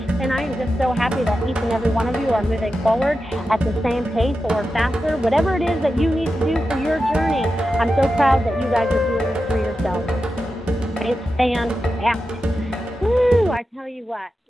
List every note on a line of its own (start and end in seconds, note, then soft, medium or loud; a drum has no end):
0.08 bombo low medium
0.08 cowbell medium
0.08 high conga soft
0.08 djembe bass medium
0.08 low conga medium
0.23 bombo rim soft
0.23 djembe slap medium
0.38 bombo rim loud
0.38 cowbell medium
0.38 djembe slap medium
0.38 high conga soft
0.53 cowbell medium
0.53 high conga medium
0.67 bombo low loud
0.67 djembe tone medium
0.67 djembe bass medium
0.82 cowbell medium
0.97 djembe slap medium
0.97 low conga medium
1.11 cowbell medium
1.11 djembe slap loud
1.11 high conga medium
1.26 bombo rim loud
1.26 bombo low loud
1.26 cowbell soft
1.26 djembe slap medium
1.26 djembe bass medium
1.41 djembe tone medium
1.55 cowbell medium
1.55 djembe slap medium
1.55 djembe slap loud
1.55 djembe tone medium
1.70 bombo rim soft
1.70 djembe slap medium
1.70 high conga medium
1.85 bombo low medium
1.85 cowbell medium
1.85 high conga soft
1.85 djembe tone medium
1.85 low conga medium
1.85 djembe bass medium
2.00 bombo rim soft
2.00 djembe slap medium
2.14 bombo rim loud
2.14 cowbell medium
2.14 djembe slap medium
2.14 high conga soft
2.29 cowbell soft
2.29 djembe tone medium
2.29 high conga medium
2.44 bombo low loud
2.44 djembe tone medium
2.44 djembe bass medium
2.58 cowbell soft
2.73 djembe slap medium
2.73 low conga medium
2.88 cowbell medium
2.88 high conga medium
3.02 bombo rim loud
3.02 cowbell soft
3.02 djembe bass medium
3.32 cowbell soft
3.32 djembe slap medium
3.32 djembe tone medium
3.46 bombo rim soft
3.46 high conga medium
3.61 bombo low loud
3.61 cowbell medium
3.61 high conga soft
3.61 low conga medium
3.61 djembe bass medium
3.75 bombo rim soft
3.75 djembe tone medium
3.91 cowbell soft
3.91 djembe slap medium
4.05 cowbell soft
4.05 high conga medium
4.20 bombo low loud
4.20 djembe tone medium
4.20 djembe bass medium
4.35 cowbell soft
4.49 djembe slap medium
4.49 djembe slap loud
4.49 low conga medium
4.64 cowbell soft
4.64 high conga medium
4.78 bombo rim medium
4.78 bombo low medium
4.78 cowbell soft
4.78 djembe slap medium
4.78 djembe bass medium
4.94 djembe slap loud
5.08 cowbell soft
5.08 djembe slap medium
5.08 djembe tone medium
5.23 bombo rim soft
5.23 djembe slap medium
5.23 high conga medium
5.37 bombo low medium
5.37 cowbell medium
5.37 high conga soft
5.37 djembe tone medium
5.37 djembe bass medium
5.37 low conga medium
5.53 bombo rim soft
5.53 high conga soft
5.67 bombo rim medium
5.67 cowbell soft
5.67 djembe slap medium
5.67 djembe tone medium
5.82 cowbell soft
5.82 high conga medium
5.97 bombo low loud
5.97 djembe tone medium
5.97 djembe bass medium
6.12 cowbell soft
6.12 djembe slap soft
6.26 bombo rim soft
6.26 djembe slap medium
6.26 djembe tone loud
6.26 low conga medium
6.41 bombo rim soft
6.41 cowbell soft
6.41 djembe tone loud
6.41 high conga medium
6.55 bombo rim loud
6.55 bombo low medium
6.55 cowbell soft
6.55 djembe slap soft
6.55 djembe bass medium
6.70 djembe slap loud
6.70 high conga soft
6.85 cowbell soft
6.85 djembe slap medium
6.85 djembe tone medium
7.00 7.13 A5 medium
7.00 high conga medium
7.14 7.42 G5 medium
7.14 bombo low medium
7.14 cowbell medium
7.14 djembe slap medium
7.14 low conga medium
7.14 djembe bass medium
7.29 djembe slap medium
7.29 high conga medium
7.44 bombo rim medium
7.44 cowbell soft
7.44 djembe slap medium
7.44 djembe bass medium
7.58 7.90 F5 medium
7.58 cowbell soft
7.58 djembe slap medium
7.58 high conga soft
7.73 bombo low loud
7.73 djembe slap medium
7.73 djembe tone medium
7.87 8.05 G5 medium
7.87 bombo rim soft
7.87 cowbell soft
7.87 djembe bass medium
8.02 8.50 F5 medium
8.02 djembe slap medium
8.02 djembe slap loud
8.02 low conga medium
8.02 djembe bass medium
8.17 bombo rim soft
8.17 djembe slap medium
8.17 high conga medium
8.31 bombo rim medium
8.31 bombo low medium
8.31 cowbell medium
8.31 djembe bass medium
8.49 8.79 D5 medium
8.61 cowbell medium
8.61 djembe tone medium
8.76 9.21 C5 medium
8.76 djembe slap soft
8.76 djembe slap medium
8.90 bombo low medium
8.90 cowbell medium
8.90 djembe bass medium
8.90 low conga medium
9.20 9.35 D5 medium
9.20 bombo rim medium
9.20 cowbell soft
9.20 djembe slap medium
9.20 djembe tone medium
9.35 10.20 C5 medium
9.35 cowbell soft
9.35 djembe slap medium
9.35 high conga soft
9.49 bombo low loud
9.49 djembe slap medium
9.49 djembe tone medium
9.64 bombo rim soft
9.64 cowbell soft
9.79 djembe slap medium
9.79 djembe bass medium
9.79 low conga medium
9.94 bombo rim soft
9.94 cowbell medium
9.94 high conga medium
9.94 djembe tone medium
10.08 bombo rim medium
10.08 bombo low medium
10.08 cowbell soft
10.08 djembe slap medium
10.23 djembe slap medium
10.37 cowbell medium
10.37 djembe slap medium
10.37 djembe tone medium
10.53 djembe slap soft
10.67 bombo low medium
10.67 cowbell medium
10.67 djembe tone medium
10.67 djembe bass medium
10.67 low conga medium
10.82 djembe slap medium
10.82 high conga medium
10.96 bombo rim medium
10.96 cowbell medium
10.96 djembe slap medium
11.11 cowbell soft
11.11 high conga soft
11.26 bombo low medium
11.26 djembe tone medium
11.40 bombo rim soft
11.55 djembe slap medium
11.55 low conga medium
11.55 djembe bass medium
11.70 bombo rim soft
11.70 cowbell soft
11.70 djembe slap medium
11.70 high conga medium
11.84 bombo rim loud
11.84 bombo low loud
11.84 cowbell soft
11.84 djembe tone medium
12.14 djembe slap medium
12.14 djembe tone medium
12.29 djembe slap soft
12.29 djembe slap medium
12.43 bombo low medium
12.43 cowbell medium
12.43 djembe tone medium
12.43 low conga medium
12.43 djembe bass medium
12.58 bombo rim soft
12.58 djembe slap soft
12.58 high conga medium
12.72 bombo rim medium
12.72 cowbell medium
12.72 djembe slap medium
12.72 high conga soft
12.87 cowbell medium
12.87 djembe slap soft
13.02 bombo low loud
13.02 high conga soft
13.02 djembe tone medium
13.17 bombo rim soft
13.17 cowbell soft
13.31 djembe slap medium
13.31 low conga medium
13.31 djembe bass medium
13.46 cowbell soft
13.46 high conga medium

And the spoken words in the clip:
And I am just so happy that each and every one of you are moving forward at the same pace or faster, whatever it is that you need to do for your journey. I'm so proud that you guys are doing this for yourselves. It's fantastic. Woo, I tell you what,